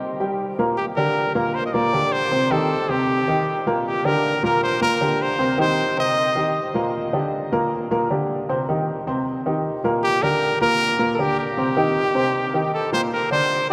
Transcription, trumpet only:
0.00 0.16 G4 medium
0.77 0.86 G4 medium
0.96 1.32 A#4 medium
1.35 1.56 A#4 medium
1.55 1.65 C5 medium
1.66 1.74 D#5 medium
1.73 2.14 D5 loud
2.12 2.53 C5 loud
2.52 2.92 A4 medium
2.91 3.67 G4 loud
3.87 4.07 G4 loud
4.06 4.44 A#4 loud
4.45 4.62 A#4 medium
4.63 4.81 C5 loud
4.82 5.23 A#4 loud
5.22 5.60 C5 loud
5.60 5.96 C5 loud
6.00 6.72 D#5 loud
10.03 10.24 G4 loud
10.22 10.60 A#4 loud
10.61 11.17 A#4 loud
11.15 11.22 A4 medium
11.20 11.39 G4 loud
11.39 12.70 G4 loud
12.74 12.91 A4 medium
12.93 13.02 C5 loud
13.13 13.30 A#4 loud
13.32 13.67 C5 loud

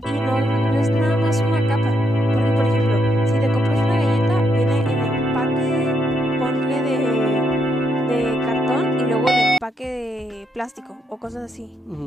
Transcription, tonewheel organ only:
0.03 4.81 A2 medium
0.03 4.81 C#4 medium
0.03 4.81 E4 medium
0.03 4.81 G4 soft
0.03 4.80 B4 medium
4.86 9.58 D3 medium
4.86 9.58 C4 medium
4.86 9.58 E4 medium
4.86 9.58 F#4 medium
4.86 9.58 A4 medium

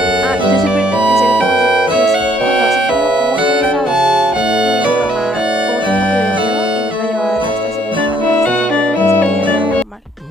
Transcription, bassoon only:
0.00 0.41 F#2 medium
0.43 0.91 G2 medium
0.92 1.40 A2 medium
1.41 1.90 F#2 medium
1.91 2.37 A2 medium
2.40 2.75 B2 medium
2.89 3.37 C#3 medium
3.38 3.88 D3 medium
3.87 4.35 C#3 medium
4.35 4.84 A2 medium
4.85 5.34 B2 medium
5.35 5.85 A2 medium
5.86 6.37 G2 medium
6.38 6.90 A2 soft
6.91 7.43 A3 soft
7.45 7.95 A2 soft
7.96 8.43 D3 medium
8.47 8.96 B2 medium
8.96 9.46 G2 medium
9.47 9.81 F#2 medium

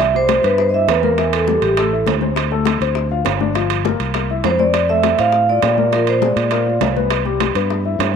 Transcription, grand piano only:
0.15 0.39 G3 medium
0.15 0.39 G4 medium
0.44 0.68 B3 medium
0.44 0.68 B4 medium
0.74 0.98 E4 medium
0.74 0.98 E5 medium
1.03 1.15 A#3 medium
1.03 1.16 A#4 medium
1.18 1.42 E3 medium
1.18 1.43 E4 medium
1.48 1.72 G3 medium
1.48 1.72 G4 medium
1.78 1.90 A3 medium
1.78 1.90 A4 medium
1.92 2.17 E4 medium
1.92 2.17 E5 medium
2.22 2.46 C4 medium
2.22 2.46 C5 medium
2.52 2.76 A3 medium
2.52 2.76 A4 medium
2.81 3.06 C4 medium
2.81 3.06 C5 medium
3.11 3.35 F4 medium
3.11 3.36 F5 medium
3.41 3.53 D4 medium
3.41 3.53 D5 medium
3.55 3.79 F3 medium
3.55 3.79 F4 medium
3.85 4.09 A#3 medium
3.85 4.09 A#4 medium
4.15 4.27 A#3 medium
4.15 4.27 A#4 medium
4.30 4.54 E4 medium
4.30 4.54 E5 medium
4.59 4.84 C4 medium
4.59 4.84 C5 medium
4.89 5.14 A3 medium
4.89 5.14 A4 medium
5.19 5.43 C4 medium
5.19 5.44 C5 medium
5.49 5.73 F4 medium
5.49 5.73 F5 medium
5.78 5.90 A#3 medium
5.78 5.90 A#4 medium
5.93 6.17 F3 medium
5.93 6.17 F4 medium
6.22 6.46 G#3 medium
6.22 6.47 G#4 medium
6.52 6.64 A#3 medium
6.52 6.64 A#4 medium
6.67 6.91 F4 medium
6.67 6.91 F5 medium
6.96 7.21 B3 medium
6.96 7.21 B4 medium
7.25 7.50 G3 medium
7.25 7.50 G4 medium
7.56 7.80 B3 medium
7.56 7.80 B4 medium
7.85 8.10 E4 medium
7.85 8.10 E5 medium

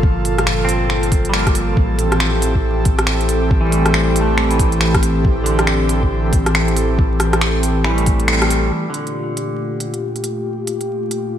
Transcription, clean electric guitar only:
0.65 1.38 C4 medium
1.29 1.95 G3 medium
1.34 1.97 A#3 medium
1.39 2.00 C4 medium
3.61 4.49 E3 medium
3.65 4.62 G3 medium
3.71 4.20 A3 medium
4.21 5.20 A3 medium
4.50 5.49 E3 medium
5.44 6.45 D3 medium
7.85 8.86 E3 medium
7.90 8.89 G3 medium
7.95 8.89 A3 medium
8.90 9.91 D3 medium

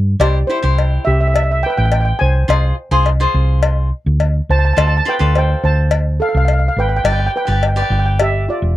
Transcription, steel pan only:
0.20 0.47 G4 medium
0.20 0.50 D5 medium
0.47 1.02 E4 medium
0.47 1.01 C5 medium
1.05 1.13 G4 medium
1.05 1.10 E5 medium
1.11 1.19 E5 medium
1.21 1.26 E5 medium
1.27 1.33 E5 medium
1.34 1.42 E5 medium
1.43 1.50 E5 medium
1.51 1.59 E5 medium
1.63 1.72 B4 medium
1.63 1.69 G5 loud
1.70 1.76 G5 medium
1.77 1.84 G5 loud
1.85 1.91 G5 medium
1.93 1.99 G5 medium
2.01 2.04 G5 medium
2.05 2.13 G5 medium
2.19 3.31 C5 medium
2.19 3.30 G#5 medium
4.50 4.56 C5 medium
4.50 4.57 A5 loud
4.59 4.64 A5 medium
4.65 4.72 A5 medium
4.73 4.78 A5 medium
4.80 4.86 A5 medium
4.87 4.94 A5 medium
4.97 5.03 A5 medium
5.08 5.33 B4 medium
5.08 5.36 G5 loud
5.36 5.61 C5 medium
5.36 5.63 G5 loud
5.64 6.16 C5 medium
5.64 6.22 A5 medium
6.20 6.27 A4 medium
6.20 6.28 F5 medium
6.29 6.35 F5 medium
6.37 6.43 F5 medium
6.45 6.50 F5 medium
6.53 6.58 F5 medium
6.59 6.65 F5 medium
6.68 6.73 F5 medium
6.79 6.84 B4 medium
6.79 6.86 G5 medium
6.89 6.94 G5 medium
6.96 7.01 G5 medium
7.04 7.09 G5 medium
7.12 7.17 G5 medium
7.20 7.24 G5 medium
7.26 7.31 G5 medium
7.36 7.42 B4 medium
7.36 7.43 G5 medium
7.45 7.51 G5 medium
7.52 7.58 G5 medium
7.62 7.66 G5 medium
7.68 7.73 G5 medium
7.77 7.81 G5 medium
7.82 7.88 G5 medium
7.92 7.96 G5 medium
7.99 8.04 G5 medium
8.06 8.11 G5 medium
8.21 8.46 G4 medium
8.21 8.50 E5 medium
8.49 8.77 F4 medium
8.49 8.77 D5 medium

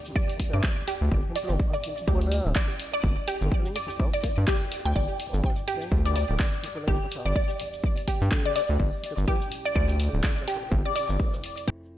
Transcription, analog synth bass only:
0.53 0.62 G2 loud
1.01 1.10 D2 loud
1.12 1.23 G1 loud
1.49 1.57 G1 medium
2.08 2.41 D2 medium
2.45 2.54 D1 medium
3.04 3.15 G1 loud
3.41 3.50 G1 loud
4.38 4.46 G2 medium
4.85 4.94 D2 loud
4.96 5.07 G1 loud
5.33 5.42 G1 loud
5.92 6.25 D2 medium
6.30 6.38 D1 medium
6.88 6.99 G1 loud
7.25 7.34 G1 loud
8.21 8.29 G2 loud
8.69 8.78 D2 loud
8.80 8.91 G1 loud
9.17 9.25 G1 loud
9.76 10.09 D2 medium
10.13 10.22 D1 medium
10.72 10.83 G1 loud
11.09 11.18 G1 loud

